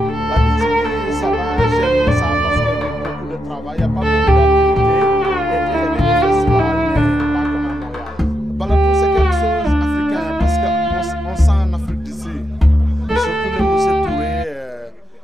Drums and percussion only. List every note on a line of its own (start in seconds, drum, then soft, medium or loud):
0.01 darbuka ka soft
0.12 darbuka ka soft
0.36 darbuka dum medium
0.61 darbuka tek medium
0.86 darbuka tek medium
1.10 darbuka ka soft
1.58 darbuka dum medium
1.83 darbuka ka soft
2.07 darbuka dum medium
2.20 darbuka ka soft
2.32 darbuka ka soft
2.57 darbuka dum medium
2.81 darbuka tek medium
3.05 darbuka tek medium
3.29 darbuka ka soft
3.55 darbuka ka soft
3.79 darbuka dum medium
4.02 darbuka ka soft
4.28 darbuka dum medium
4.40 darbuka ka soft
4.53 darbuka ka soft
4.77 darbuka dum medium
5.01 darbuka tek medium
5.25 darbuka tek medium
5.75 darbuka ka soft
5.99 darbuka dum medium
6.23 darbuka ka soft
6.47 darbuka dum medium
6.60 darbuka ka soft
6.71 darbuka ka soft
6.96 darbuka dum medium
7.20 darbuka tek medium
7.45 darbuka tek medium
7.70 darbuka tek soft
7.82 darbuka ka medium
7.94 darbuka tek medium
8.06 darbuka ka medium